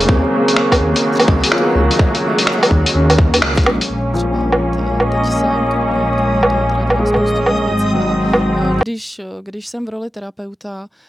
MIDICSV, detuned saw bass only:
0, 0, Header, 1, 2, 480
1, 0, Start_track
1, 0, Key_signature, -5, "minor"
1, 0, Tempo, 476190
1, 86, Time_signature, 4, 2, 24, 8
1, 8901, End_track
2, 0, Start_track
2, 0, Title_t, "Detuned saw bass"
2, 0, Program_c, 0, 39
2, 89, Note_on_c, 0, 39, 101
2, 230, Note_off_c, 0, 39, 0
2, 805, Note_on_c, 0, 39, 91
2, 947, Note_off_c, 0, 39, 0
2, 1292, Note_on_c, 0, 37, 92
2, 1431, Note_off_c, 0, 37, 0
2, 1767, Note_on_c, 0, 37, 94
2, 1909, Note_off_c, 0, 37, 0
2, 2730, Note_on_c, 0, 39, 92
2, 2870, Note_off_c, 0, 39, 0
2, 2972, Note_on_c, 0, 39, 92
2, 3438, Note_off_c, 0, 39, 0
2, 3455, Note_on_c, 0, 37, 91
2, 3688, Note_on_c, 0, 34, 91
2, 3703, Note_off_c, 0, 37, 0
2, 3829, Note_off_c, 0, 34, 0
2, 3928, Note_on_c, 0, 34, 85
2, 7750, Note_off_c, 0, 34, 0
2, 7767, Note_on_c, 0, 32, 84
2, 8901, Note_off_c, 0, 32, 0
2, 8901, End_track
0, 0, End_of_file